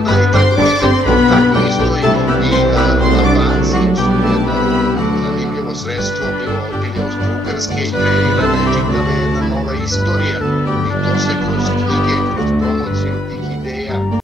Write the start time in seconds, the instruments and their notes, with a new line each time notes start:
Already playing: harp G3 E4 G4 B4 E5
0.08 tuba G1, double bass section G1, harp G2, viola section D3 G3, french horn section B3, cello section B3, violin section D4 G4 B5, clarinet B4
0.33 tuba G1, double bass section G1, viola section D3 G3, harp G3, french horn section C4, cello section C4, violin section D4 G4 C6, cor anglais G4, clarinet C5, flute D6
0.57 tuba G1, double bass section G1, viola section D3 G3, french horn section D4, cello section D4, violin section D4 G4 D6, harp G4, clarinet D5
0.81 tuba G1, double bass section G1, viola section D3 G3, french horn section C4, cello section C4, violin section D4 G4 C6, harp D4, cor anglais G4, clarinet C5, flute D6
1.05 tuba B1, double bass section B1, harp B2, viola section D3 G3, french horn section B3, cello section B3, violin section D4 G4 B5, clarinet B4
1.30 tuba B1, double bass section B1, viola section D3 G3, harp G3, violin section D4 G4, cor anglais G4, flute D6
1.54 tuba B1, double bass section B1, viola section D3 G3, cello section G3, french horn section G3, violin section D4 G4 G5, clarinet G4, harp G4
1.78 tuba B1, double bass section B1, viola section D3 G3, harp D4, violin section D4 G4, cor anglais G4, flute D6
2.02 tuba C2, double bass section C2, harp C3, viola section G3, french horn section A3, cello section A3, violin section E4 G4 A5, clarinet A4
2.15 viola section E3, violin section C4 E4
2.28 harp G3, viola section G3, cello section B3, french horn section B3, violin section E4 G4 B5, cor anglais G4, clarinet B4, flute E6
2.40 viola section E3, violin section C4 E4
2.51 viola section G3, cello section C4, french horn section C4, violin section E4 G4 C6, harp G4, clarinet C5
2.63 viola section E3, violin section C4 E4
2.76 viola section G3, french horn section B3, cello section B3, harp E4, violin section E4 G4 B5, cor anglais G4, clarinet B4, flute E6
2.88 viola section E3, violin section C4 E4
3.00 harp C3, viola section F#3 A3, cello section C4, french horn section C4, violin section C4 F#4 C6, clarinet C5
3.13 viola section F#3 A3, violin section D4 A4
3.24 viola section F#3 A3, harp A3, violin section C4 F#4 D6, cello section D4, french horn section D4, cor anglais F#4, clarinet D5, flute D6
3.37 viola section F#3 A3, violin section D4 A4
3.49 cello section D3, french horn section D3, viola section F#3 A3, violin section C4 F#4 D5, clarinet D4, harp F#4
3.62 viola section F#3 A3, violin section D4 A4
3.73 cello section F#3, french horn section F#3, viola section F#3 A3, violin section C4 F#4 F#5, clarinet F#4, cor anglais F#4, harp A4, flute D6
3.86 viola section F#3 A3, violin section D4 A4
3.97 tuba B1, double bass section B1, harp B2, viola section G3 B3, cello section G3, french horn section G3, violin section D4 G4 G5, cor anglais G4, clarinet G4, flute D6
4.23 cello section A3, french horn section A3, harp D4 G4, clarinet A4, violin section A5
4.47 tuba C2, double bass section C2, harp C3, viola section G3 B3, cello section B3, french horn section B3, violin section E4 G4 B5, cor anglais G4, clarinet B4, flute E6
4.72 harp E4 G4
4.97 double bass section D2, tuba D2, harp D3, viola section D3 A3, cello section F#3, french horn section F#3, violin section D4 F#4 F#5, clarinet F#4, cor anglais A4, flute D6
5.23 harp D4
5.73 harp D5
5.80 harp G2
5.85 harp G3
5.89 harp D4
5.94 tuba G1, harp G4, violin section D5 G5
5.98 double bass section G1, cello section G2, viola section D4, clarinet B4, violin section B5
6.22 tuba G1, double bass section G1, cello section G2, violin section D5 G5
6.46 tuba G1, double bass section G1, cello section G2, clarinet A4, violin section D5 G5 A5
6.71 tuba G1, double bass section G1, cello section G2, clarinet G4, violin section D5 G5
6.78 harp G2
6.82 harp A3
6.87 harp D4
6.91 harp F#4
6.96 tuba G1, double bass section G1, cello section G2, viola section B3, clarinet D4, violin section D5 F#5
7.20 tuba G1, double bass section G1, cello section G2, violin section D5 F#5
7.44 tuba G1, double bass section G1, cello section G2, viola section A3, violin section D5 F#5
7.68 tuba G1, double bass section G1, cello section G2, violin section D5 F#5
7.74 harp G2
7.79 harp B3
7.83 harp D4
7.88 harp G4
7.92 tuba G1, double bass section G1, cello section G2, viola section B3, clarinet B4, violin section D5 B5
8.23 harp C3
8.28 harp C4
8.32 harp E4
8.37 viola section C4, harp G4, violin section A5
8.41 tuba C2, double bass section C2, cello section C3, clarinet A4, violin section E5 C6
8.66 clarinet G4, violin section G5 B5
8.73 harp D3
8.78 harp A3
8.82 harp D4
8.87 harp D5
8.91 tuba D2, double bass section D2, cello section D3, viola section A3, clarinet F#4, violin section D5 F#5 A5
9.41 cello section E3, clarinet E4, violin section E5
9.54 clarinet F#4, violin section F#5
9.66 cello section D3, clarinet G4, violin section G5
9.73 harp G2
9.78 harp G3, clarinet A4, violin section A5
9.82 harp D4
9.87 harp D5, violin section B5
9.91 tuba G1, double bass section G1, cello section G2, clarinet B4
10.17 violin section D5 G5
10.41 tuba D2, cello section D2, double bass section D2, viola section B3, clarinet A4, violin section A5
10.65 clarinet G4, violin section D5 G5
10.72 harp G2
10.77 harp F#3
10.82 harp D4
10.86 harp D5
10.90 double bass section G1, tuba G1, cello section G2, clarinet D4, viola section D4, violin section D5
11.15 violin section D5 F#5
11.39 tuba G1, double bass section G1, cello section G2, viola section B3
11.64 violin section D5 F#5
11.70 harp G2
11.75 harp B3
11.79 harp D4
11.84 harp D5
11.88 double bass section G1, tuba G1, cello section G2, clarinet G4, violin section G5
12.12 violin section D5 B5
12.19 harp D3
12.24 harp C4
12.28 harp D4
12.33 harp D5
12.37 double bass section D2, tuba D2, cello section D2, viola section A3, clarinet F#4, violin section F#5
12.61 clarinet A4, violin section D5 A5 C6
12.68 harp G2
12.73 harp B3
12.77 harp D4
12.82 harp D5
12.86 tuba G1, double bass section G1, cello section G2, viola section G3, clarinet B4, violin section B5
13.12 violin section D5 B5
13.37 tuba D2, cello section D2, double bass section D2, violin section F#5
13.63 violin section G5
13.86 double bass section G1, harp G2, french horn section G3, cello section G3, clarinet D5, flute A#5
14.00 harp A#3
14.12 french horn section A#3, cello section A#3, viola section A#4, harp D5, violin section D5 G5